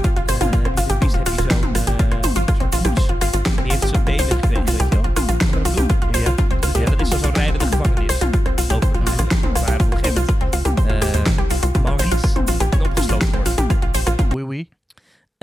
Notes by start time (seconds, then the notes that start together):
0.04 F4 F5, kick, closed hi-hat, shaker
0.16 G#1 F4 F5, closed hi-hat
0.28 G#1 C5 C6, cross-stick, open hi-hat, shaker
0.41 G#1 F4 F5, closed hi-hat, mid tom, shaker
0.53 F4 F5, kick, closed hi-hat, shaker
0.65 G#1 C4 C5, cross-stick, closed hi-hat
0.77 G#1 F4 F5, open hi-hat, shaker
0.89 G#1 G4 G5, closed hi-hat, shaker
1.02 C5 C6, kick, cross-stick, closed hi-hat, mid tom, shaker
1.14 D#1 F4 F5, closed hi-hat
1.26 D#1 F4 F5, open hi-hat, shaker
1.38 D#1 F4 F5, cross-stick, closed hi-hat, shaker
1.50 G4 G5, kick, snare, closed hi-hat, shaker
1.63 G#1 C4 C5, closed hi-hat, mid tom
1.75 G#1 F4 F5, cross-stick, open hi-hat, shaker
1.87 G#1 G4 G5, closed hi-hat, shaker
1.99 F4 F5, kick, closed hi-hat, shaker
2.12 G#1 F4 F5, cross-stick, closed hi-hat
2.23 G#1 C5 C6, open hi-hat, mid tom, shaker
2.35 G#1 F4 F5, closed hi-hat, shaker
2.48 F4 F5, kick, cross-stick, closed hi-hat, shaker
2.60 A#1 C4 C5, closed hi-hat
2.72 A#1 F4 F5, open hi-hat, shaker
2.85 A#1 G4 G5, cross-stick, closed hi-hat, mid tom, shaker
2.97 C5 C6, kick, closed hi-hat, shaker
3.09 G#1 F4 F5, closed hi-hat
3.21 G#1 F4 F5, cross-stick, open hi-hat, shaker
3.33 G#1 F4 F5, closed hi-hat, shaker
3.45 G4 G5, kick, snare, closed hi-hat, mid tom, shaker
3.58 G#1 C4 C5, cross-stick, closed hi-hat
3.70 G#1 F4 F5, open hi-hat, shaker
3.82 G#1 G4 G5, closed hi-hat, shaker
3.94 F4 F5, kick, closed hi-hat, mid tom, shaker
4.07 C2 F4 F5, cross-stick, closed hi-hat
4.19 C2 C5 C6, open hi-hat, shaker
4.31 C2 F4 F5, closed hi-hat, shaker
4.43 F4 F5, kick, cross-stick, closed hi-hat, shaker
4.55 C2 C4 C5, closed hi-hat, mid tom
4.67 C2 F4 F5, open hi-hat, shaker
4.80 C2 G4 G5, cross-stick, closed hi-hat, shaker
4.92 C5 C6, kick, closed hi-hat, shaker
5.04 A#1 F4 F5, closed hi-hat
5.16 A#1 F4 F5, cross-stick, open hi-hat, mid tom, shaker
5.29 A#1 F4 F5, closed hi-hat, shaker
5.40 G4 G5, kick, snare, closed hi-hat, shaker
5.53 C2 C4 C5, cross-stick, closed hi-hat
5.65 C2 F4 F5, open hi-hat, shaker
5.77 C2 G4 G5, closed hi-hat, mid tom, shaker
5.90 F4 F5, kick, cross-stick, closed hi-hat, shaker
6.02 C2 F4 F5, closed hi-hat
6.14 C2 C5 C6, open hi-hat, shaker
6.26 C2 F4 F5, cross-stick, closed hi-hat, shaker
6.38 F4 F5, kick, closed hi-hat, mid tom, shaker
6.51 C#2 C4 C5, closed hi-hat
6.63 C#2 F4 F5, cross-stick, open hi-hat, shaker
6.75 C#2 G4 G5, closed hi-hat, shaker
6.87 C5 C6, kick, closed hi-hat, shaker
6.99 C2 F4 F5, cross-stick, closed hi-hat, mid tom
7.11 C2 F4 F5, open hi-hat, shaker
7.24 C2 F4 F5, closed hi-hat, shaker
7.35 G4 G5, kick, cross-stick, snare, closed hi-hat, shaker
7.48 C2 C4 C5, closed hi-hat
7.60 C2 F4 F5, open hi-hat, mid tom, shaker
7.72 C2 G4 G5, cross-stick, closed hi-hat, shaker
7.84 F4 F5, kick, closed hi-hat, shaker
7.97 C2 F4 F5, closed hi-hat
8.09 C2 C5 C6, cross-stick, open hi-hat, shaker
8.21 C2 F4 F5, closed hi-hat, mid tom, shaker
8.33 F4 F5, kick, closed hi-hat, shaker
8.46 C2 C4 C5, cross-stick, closed hi-hat
8.58 C2 F4 F5, open hi-hat, shaker
8.70 C2 G4 G5, closed hi-hat, shaker
8.82 C5 C6, kick, cross-stick, closed hi-hat, mid tom, shaker
8.94 A#1 F4 F5, closed hi-hat
9.07 A#1 F4 F5, open hi-hat, shaker
9.18 A#1 F4 F5, cross-stick, closed hi-hat, shaker
9.31 G4 G5, kick, snare, closed hi-hat, shaker
9.43 C2 C4 C5, closed hi-hat, mid tom
9.55 C2 F4 F5, cross-stick, open hi-hat, shaker
9.68 C2 G4 G5, closed hi-hat, shaker
9.80 F4 F5, kick, closed hi-hat, shaker
9.92 C2 F4 F5, cross-stick, closed hi-hat
10.04 C2 C5 C6, open hi-hat, mid tom, shaker
10.16 C2 F4 F5, closed hi-hat, shaker
10.29 F4 F5, kick, cross-stick, closed hi-hat, shaker
10.41 C#2 C4 C5, closed hi-hat
10.53 C#2 F4 F5, open hi-hat, shaker
10.65 C#2 G4 G5, cross-stick, closed hi-hat, mid tom, shaker
10.77 C5 C6, kick, closed hi-hat, shaker
10.90 D#2 F4 F5, closed hi-hat
11.02 D#2 G4 G5, cross-stick, open hi-hat, shaker
11.14 D#2 C5 C6, closed hi-hat, shaker
11.26 C4 C5, kick, snare, closed hi-hat, mid tom, shaker
11.38 C2 G4 G5, cross-stick, closed hi-hat
11.50 C2 F4 F5, open hi-hat, shaker
11.63 C2 F4 F5, closed hi-hat, shaker
11.75 F4 F5, kick, closed hi-hat, mid tom, shaker
11.87 A#1 F4 F5, cross-stick, closed hi-hat
11.99 A#1 C5 C6, open hi-hat, shaker
12.11 A#1 F4 F5, closed hi-hat, shaker
12.23 F4 F5, kick, cross-stick, closed hi-hat, shaker
12.36 A#1 C4 C5, closed hi-hat, mid tom
12.47 A#1 F4 F5, open hi-hat, shaker
12.60 A#1 G4 G5, cross-stick, closed hi-hat, shaker
12.73 C#5 C#6, kick, closed hi-hat, shaker
12.85 G#1 F4 F5, closed hi-hat
12.97 G#1 F4 F5, cross-stick, open hi-hat, mid tom, shaker
13.09 G#1 F4 F5, closed hi-hat, shaker
13.21 G4 G5, kick, snare, closed hi-hat, shaker
13.33 A#1 C4 C5, cross-stick, closed hi-hat
13.46 A#1 F4 F5, open hi-hat, shaker
13.58 A#1 G4 G5, closed hi-hat, mid tom, shaker
13.70 F4 F5, kick, cross-stick, closed hi-hat, shaker
13.82 A#1 F4 F5, closed hi-hat
13.94 A#1 C5 C6, open hi-hat, shaker
14.07 A#1 F4 F5, cross-stick, closed hi-hat, shaker
14.19 F4 F5, kick, closed hi-hat, mid tom, shaker
14.31 C4 C5